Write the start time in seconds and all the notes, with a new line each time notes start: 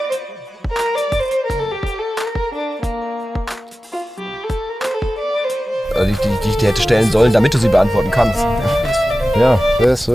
0.10 C5
0.70 A#4
0.95 D5
1.20 C5
1.46 A#4
1.59 A4
1.71 G4
1.99 A4
2.26 A#4
2.54 D4
2.82 A#3
3.92 F4
4.18 G4
4.43 A4
4.69 A#4
4.81 C5
4.94 A4
5.19 D5
5.44 C5
5.69 C5
5.93 D5
6.18 C5
6.31 A#4
6.42 A4
6.67 G4
6.79 F4
6.92 G4
7.16 A4
7.40 A#4
7.63 C5
7.75 D5
7.85 A#4
8.10 E5
8.37 A#3
8.62 D5
8.86 E5
9.10 D5
9.22 C5
9.34 A#4
9.58 D5
9.81 G4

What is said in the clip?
Die, die, die ich dir hätte stellen sollen, damit du sie beantworten kannst. Ja, weißt du?